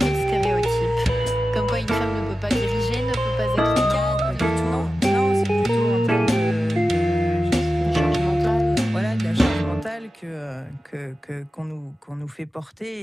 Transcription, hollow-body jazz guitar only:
1.89 A#3 E4 A4
3.58 A#3 E4 A4
4.41 A#3 E4 A4
6.09 A#3 E4 A4
7.96 D#3 A3 D4
9.40 D#3 A3 D4

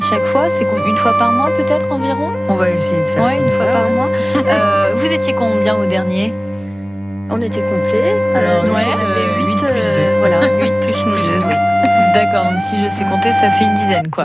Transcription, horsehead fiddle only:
Already playing: D5
0.16 C5
0.77 D5
1.47 C5
1.99 A#4
2.34 C5
4.45 D5
4.84 C5
7.51 C5
8.73 F5
8.82 D5
9.66 C5
10.94 D5
11.45 F5
12.43 G5
12.97 G5
13.94 F5

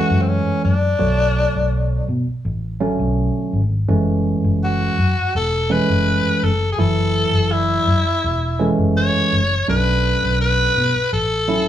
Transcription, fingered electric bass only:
0.10 F#2
0.65 F#2
1.01 B1
1.55 B1
2.09 B2
2.27 muted fingered electric bass stroke
2.45 A1
2.99 B1
3.53 G#1
3.89 F#1
4.44 F#1
4.99 F#2
5.17 muted fingered electric bass stroke
5.35 E1
5.90 F#1
6.43 F#1
6.79 F#1
7.33 F#1
7.87 F#2
8.06 muted fingered electric bass stroke
8.24 E1
8.78 F#1
9.32 F#1
9.68 B1
10.23 B1
10.77 B2
10.95 muted fingered electric bass stroke
11.13 A1

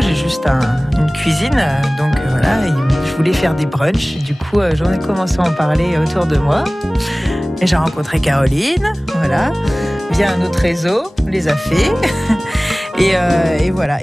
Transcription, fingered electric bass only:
0.02 C#2
0.48 A#1
0.93 G#1
2.14 F#1
2.44 F#1
2.91 F#1
3.35 F#1
3.95 D#2
4.85 D#2
5.31 F2
5.75 D#2
6.36 C#2
6.83 F#2
6.96 A#1
7.26 D#2
7.72 F2
8.17 D#2
8.77 C#2
9.24 F#2
9.38 G#1
9.68 C#2
10.14 F2
11.18 D#2
11.66 C#2
11.79 F#1
12.55 G#1
13.01 A#1
13.31 D#2
13.60 C#2

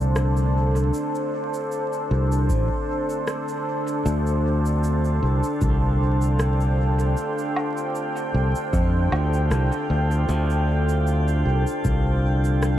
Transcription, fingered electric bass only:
Already playing: C2
2.11 C2
2.50 A1
4.06 D2
5.23 C2
5.61 C2
8.34 C2
8.73 F2
9.12 D2
9.51 C2
9.90 D2
10.29 D2
11.45 C2
11.85 C2

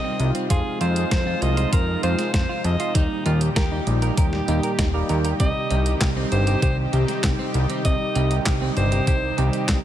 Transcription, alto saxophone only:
Already playing: D#5
0.50 G#4
0.81 C5
1.11 C5
1.42 D#5
1.73 A#4
2.03 C5
2.34 C5
2.65 D#5
2.95 D#4
3.26 F4
3.56 G4
4.18 G4
5.40 D#5
6.32 C5
6.63 C5
6.93 G4
7.85 D#5
8.77 C5
9.08 C5
9.38 G4

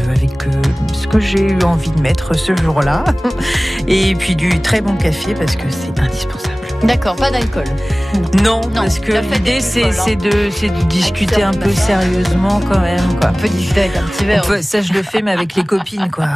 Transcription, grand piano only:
4.03 F4
4.52 F4
4.88 C#4
5.24 C4
5.60 C4
5.97 F#4
6.45 F#4
6.81 D#4
7.17 C#4
7.54 C#4
7.90 G#4
8.38 G#4
8.75 F4
9.11 D#4
9.47 D#4
9.84 A4
10.32 A4
10.68 F4
11.05 D#4
11.41 C4
11.77 F4
12.25 F4
12.62 C#4
12.98 C4
13.34 C4
13.70 F#4
14.19 F#4

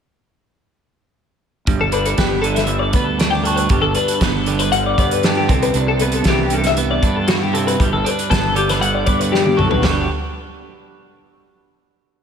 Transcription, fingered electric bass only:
1.67 G1
2.18 G1
2.94 D2
3.71 G1
4.21 G1
4.98 G2
5.49 C2
5.75 C2
6.26 C2
7.03 G2
7.80 G1
8.32 G1
9.07 G2
9.60 B1
9.83 G1

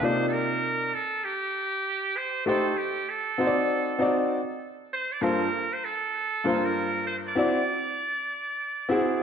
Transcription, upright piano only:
Already playing: A4 F5
0.01 C3 A#3 D#4 F4 D5
2.46 A3 D#4 G4 C5
3.38 C4 D#4 F#4 C5
3.47 D5
3.99 C4 D#4 F#4 D5
5.21 G2 A#3 F4 A4 C5
6.44 G2 A#3 F4 A#4 C5
7.35 C4 E4 F#4 D5
8.89 C4 E4 F#4 G#4

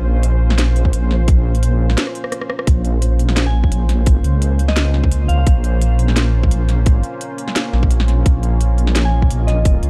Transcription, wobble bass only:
Already playing: A#1
0.93 A#1
2.67 A#1
3.72 A#1
4.08 A1
4.24 C#2
5.29 C#2
5.47 A#1
6.52 A#1
7.73 A#1
8.26 A#1
9.31 A#1
9.83 C#2

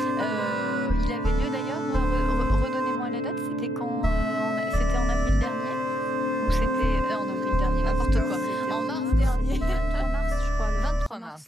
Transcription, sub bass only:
0.89 D1
1.24 D1
1.94 D1
2.49 G1
4.03 D1
4.73 D1
5.28 G1
6.47 D1
6.82 D1
7.52 D1
8.07 G1
9.12 A1
9.26 D1
9.61 D1

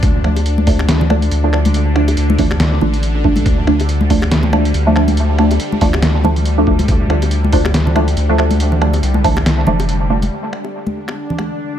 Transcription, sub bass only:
0.03 D2
1.31 D2
2.17 D2
2.81 A1
3.46 D2
4.74 D2
5.81 D2
6.67 D2
6.88 D2
8.17 D2
9.03 C2
9.67 F1

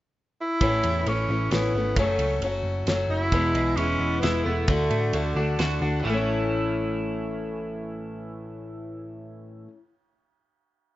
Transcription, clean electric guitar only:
3.33 E2
3.55 G#3
3.78 E3
4.00 B3
4.23 E4
4.46 B3
4.69 D3
4.90 A3
5.14 D3
5.36 D4
5.59 F#4
5.82 D4
6.03 A2 E3 A3 C#4 E4

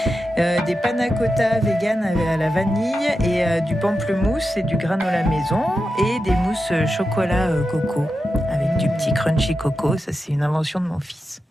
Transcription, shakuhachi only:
Already playing: E5
0.52 E5
0.58 D5
1.05 F#5
1.10 E5
1.63 E5
2.15 B5
2.41 A5
2.68 E5
3.19 E5
3.71 D5
4.26 E5
5.02 F#5
5.26 A5
5.76 B5
6.28 F#5
6.54 E5
7.32 B4
8.08 E5

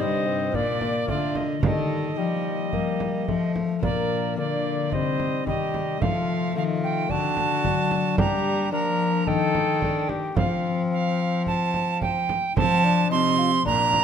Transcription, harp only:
Already playing: C3 C4 D#5
0.00 G2 D#4
0.51 A#2 A#3 F4
1.05 D3 A#3 F4
1.59 D#3 A#3 D#4 G4
2.14 A#3 D#4 G4
2.18 F3
2.73 G3
3.28 F3
3.79 A#2 A#3 D4 F4
4.34 D3 A#3 D4 F4
4.89 C3 C4 D#4
5.44 D#3 C4 D#4
5.97 F3 A3 C4
6.52 D#3 A3 C4
7.05 A3 C4 D4
7.10 D3
7.63 F#3
8.15 G3 A#3 D4
8.70 F3 A#3 D4
9.24 D#3 A#3 D#4
10.34 F3 A3 C4
12.56 F3
13.11 C3 C4 F4
13.65 A#2

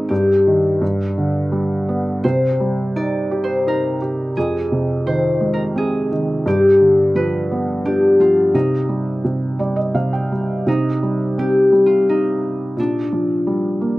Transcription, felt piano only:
Already playing: G#2 D#3 C4 D#4
0.11 G2
0.47 D#3
0.82 G2
1.18 D3
1.52 G3
1.89 B3
2.25 C3
2.60 G3
2.96 D#4
3.31 G4
3.67 D#4
4.02 G4
4.37 F2
4.72 C3
5.06 D#3
5.40 G#3
5.76 C4
6.12 D#3
6.46 G2
6.80 D3
7.15 F3
7.51 B3
7.86 D4
8.20 F3
8.54 C3
8.89 G3
9.24 C3
9.59 G3 D5
9.76 D#5
9.94 C3 F5
10.13 G5
10.32 G3
10.67 C3
11.03 G3
11.38 C4
11.72 G3
12.77 A#2
13.13 F3
13.47 G3
13.81 A#3

